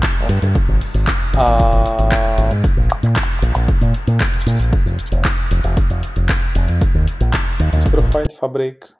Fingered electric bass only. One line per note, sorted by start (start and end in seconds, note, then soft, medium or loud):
0.29 0.40 G2 medium
0.42 0.53 G2 medium
0.68 0.79 G#1 medium
0.94 1.05 G#1 medium
1.33 1.45 G#1 medium
1.46 1.58 G#1 medium
1.73 1.84 G#1 medium
1.99 2.10 G#1 medium
2.38 2.49 G#1 medium
2.51 2.62 G#2 medium
2.77 2.88 A#1 medium
3.03 3.14 A#2 medium
3.42 3.53 A#1 medium
3.55 3.66 A#1 medium
3.81 3.92 A#2 medium
4.07 4.18 A#2 medium
4.46 4.58 A#2 medium
4.59 4.71 A#1 medium
4.85 4.97 F1 medium
5.12 5.23 F1 medium
5.51 5.62 F1 medium
5.64 5.75 F1 medium
5.90 6.01 F1 medium
6.16 6.27 F1 medium
6.55 6.66 F1 medium
6.68 6.79 F2 medium
6.94 7.06 D#2 medium
7.21 7.32 A#1 medium
7.60 7.71 D#2 medium
7.73 7.84 D#2 medium
7.99 8.10 A#1 medium